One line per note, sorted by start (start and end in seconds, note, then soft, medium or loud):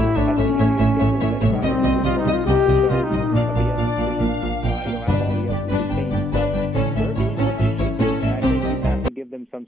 0.00 1.56 A2 soft
0.00 1.58 A3 soft
0.00 0.17 E4 medium
0.00 0.18 E4 medium
0.00 1.60 E4 soft
0.00 1.63 C#5 soft
0.15 0.25 A1 soft
0.15 0.24 A2 medium
0.15 0.25 A3 soft
0.15 0.37 D4 medium
0.15 0.38 D4 medium
0.15 0.26 C#5 soft
0.15 0.23 E5 soft
0.37 0.46 A1 medium
0.37 0.46 A2 medium
0.37 0.45 A3 medium
0.37 1.40 C#4 medium
0.37 1.42 C#4 medium
0.37 0.46 C#5 soft
0.37 0.45 E5 soft
0.59 0.67 A1 medium
0.59 0.67 A2 medium
0.59 0.67 A3 medium
0.59 0.68 C#5 medium
0.59 0.67 E5 soft
0.79 0.88 A1 medium
0.79 0.87 A2 medium
0.79 0.87 A3 medium
0.79 0.87 C#5 medium
0.79 0.87 E5 medium
1.00 1.08 A1 medium
1.00 1.09 A2 medium
1.00 1.09 A3 medium
1.00 1.08 C#5 medium
1.00 1.08 E5 medium
1.20 1.29 A1 medium
1.20 1.29 A2 medium
1.20 1.29 A3 medium
1.20 1.28 C#5 medium
1.20 1.29 E5 medium
1.41 1.50 A1 medium
1.41 1.50 A2 medium
1.41 1.49 A3 medium
1.41 1.49 C#5 medium
1.41 1.50 E5 medium
1.45 3.26 C3 medium
1.49 3.28 G3 soft
1.54 3.31 D#4 soft
1.58 3.33 D#5 soft
1.58 1.70 D#5 medium
1.63 1.71 C2 medium
1.63 1.71 C3 medium
1.63 1.71 G3 soft
1.63 2.02 C4 medium
1.63 1.72 D#5 medium
1.84 1.92 C2 medium
1.84 1.92 C3 medium
1.84 1.92 G3 medium
1.84 1.92 D#5 medium
2.04 2.13 C2 medium
2.04 2.12 C3 medium
2.04 2.13 G3 medium
2.04 2.18 F4 medium
2.04 2.12 D#5 medium
2.04 2.14 D#5 medium
2.18 2.34 D#4 medium
2.18 2.33 D#4 medium
2.26 2.34 C2 medium
2.26 2.34 C3 medium
2.26 2.34 G3 medium
2.26 2.34 D#5 soft
2.26 2.35 D#5 medium
2.33 2.46 F4 medium
2.33 2.47 F4 medium
2.46 2.55 C2 medium
2.46 2.55 C3 medium
2.46 2.55 G3 medium
2.46 2.88 G4 medium
2.46 2.91 G4 medium
2.46 2.56 D#5 medium
2.68 2.76 C2 medium
2.68 2.77 C3 medium
2.68 2.77 G3 medium
2.68 2.76 D#5 soft
2.68 2.77 D#5 soft
2.90 2.98 C2 soft
2.90 2.98 C3 medium
2.90 2.98 G3 soft
2.90 3.05 F4 medium
2.90 3.04 F4 medium
2.90 2.99 D#5 soft
3.04 3.17 D#4 medium
3.04 3.19 D#4 medium
3.10 3.20 C2 soft
3.10 3.20 C3 soft
3.10 3.18 G3 soft
3.10 3.21 D#5 soft
3.15 5.00 A#2 soft
3.15 3.34 D#4 medium
3.20 5.03 A#3 soft
3.20 3.35 D#4 medium
3.24 5.05 F4 soft
3.29 3.40 A#3 soft
3.29 5.48 D5 soft
3.33 3.42 A#1 soft
3.33 3.42 A#2 medium
3.33 4.86 D4 medium
3.33 4.87 D4 medium
3.33 3.44 D5 soft
3.33 3.43 F5 soft
3.55 3.64 A#1 soft
3.55 3.63 A#2 soft
3.55 3.64 A#3 soft
3.55 3.65 D5 soft
3.55 3.63 F5 soft
3.77 3.86 A#1 soft
3.77 3.85 A#2 soft
3.77 3.87 A#3 soft
3.77 4.19 D5 medium
3.77 3.85 F5 soft
3.98 4.06 A#1 soft
3.98 4.06 A#2 soft
3.98 4.08 A#3 soft
3.98 4.07 F5 soft
4.20 4.29 A#1 soft
4.20 4.28 A#2 soft
4.20 4.29 A#3 soft
4.20 4.28 F5 soft
4.20 4.65 F5 soft
4.42 4.50 A#1 soft
4.42 4.51 A#2 soft
4.42 4.50 A#3 soft
4.42 4.50 F5 soft
4.63 4.72 A#1 soft
4.63 4.72 A#2 soft
4.63 4.73 A#3 soft
4.63 4.71 F5 soft
4.63 5.07 G5 soft
4.85 4.93 A#1 soft
4.85 4.93 A#2 soft
4.85 4.93 A#3 soft
4.85 4.94 F5 soft
5.06 5.15 G1 soft
5.06 6.77 G2 soft
5.06 5.14 G2 soft
5.06 5.67 G2 soft
5.06 6.72 B3 soft
5.06 5.27 D4 soft
5.06 5.28 D4 soft
5.06 6.72 D4 soft
5.06 5.27 B4 soft
5.28 5.36 G1 soft
5.28 5.36 G2 soft
5.28 6.11 B3 soft
5.28 5.37 D4 soft
5.28 5.38 B4 soft
5.28 5.36 G5 soft
5.49 5.57 G1 soft
5.49 5.57 G2 soft
5.49 5.58 D4 soft
5.49 5.60 G4 soft
5.49 5.57 D5 soft
5.49 6.31 D5 soft
5.70 5.78 G1 soft
5.70 5.78 G2 soft
5.70 5.89 D4 soft
5.70 5.91 D4 soft
5.70 5.90 B4 soft
5.90 5.99 G1 soft
5.90 5.99 G2 soft
5.90 6.77 D3 soft
5.90 5.98 D4 soft
5.90 6.01 B4 soft
5.90 5.98 G5 soft
6.11 6.20 G1 soft
6.11 6.19 G2 soft
6.11 6.77 B3 soft
6.11 6.21 D4 soft
6.11 6.21 G4 soft
6.11 6.19 D5 soft
6.32 6.41 G1 soft
6.32 6.41 G2 soft
6.32 6.53 D4 soft
6.32 6.53 B4 soft
6.32 6.77 D5 soft
6.53 6.62 G1 soft
6.53 6.62 G2 soft
6.53 6.63 D4 soft
6.53 6.77 B4 soft
6.53 6.63 B4 soft
6.53 6.61 G5 soft
6.74 6.83 A1 soft
6.74 8.44 A2 soft
6.74 6.83 A2 soft
6.74 8.38 C#4 soft
6.74 6.95 C#4 soft
6.74 8.38 E4 soft
6.74 6.94 A4 soft
6.96 7.05 A1 soft
6.96 7.04 A2 soft
6.96 7.79 A3 soft
6.96 7.05 C#4 soft
6.96 7.05 A4 soft
6.96 7.05 E5 soft
7.16 7.25 A1 soft
7.16 7.24 A2 soft
7.16 7.25 C#4 soft
7.16 7.26 E4 soft
7.16 7.24 C#5 soft
7.16 8.00 C#5 soft
7.37 7.46 A1 soft
7.37 7.46 A2 soft
7.37 7.58 C#4 soft
7.37 7.58 C#4 medium
7.37 8.21 A4 soft
7.37 7.58 A4 soft
7.58 7.67 A1 soft
7.58 7.67 A2 soft
7.58 8.44 E3 soft
7.58 7.68 C#4 soft
7.58 7.68 A4 soft
7.58 7.67 E5 soft
7.79 7.88 A1 soft
7.79 7.87 A2 soft
7.79 8.44 A3 soft
7.79 7.88 C#4 soft
7.79 7.87 E4 soft
7.79 7.87 C#5 soft
7.99 8.09 A1 medium
7.99 8.07 A2 medium
7.99 8.20 C#4 medium
7.99 8.20 A4 medium
7.99 8.45 C#5 soft
8.20 8.30 A1 soft
8.20 8.30 A2 soft
8.20 8.30 C#4 medium
8.20 8.28 A4 soft
8.20 8.45 A4 soft
8.20 8.30 E5 soft
8.41 8.50 C2 medium
8.41 8.50 C3 medium
8.41 9.08 C3 medium
8.41 8.61 C4 medium
8.41 8.62 C4 medium
8.41 9.08 C4 medium
8.41 9.08 D#4 medium
8.41 8.62 G4 medium
8.61 8.71 C2 soft
8.61 8.71 C3 soft
8.61 9.08 G3 soft
8.61 8.71 C4 soft
8.61 8.69 G4 soft
8.61 8.71 D#5 soft
8.83 8.92 C2 soft
8.83 8.92 C3 soft
8.83 8.92 C4 soft
8.83 8.92 D#4 soft
8.83 8.91 C5 soft
8.83 9.08 C5 soft
9.04 9.08 C2 medium
9.04 9.08 C3 medium
9.04 9.08 C4 medium
9.04 9.08 G4 medium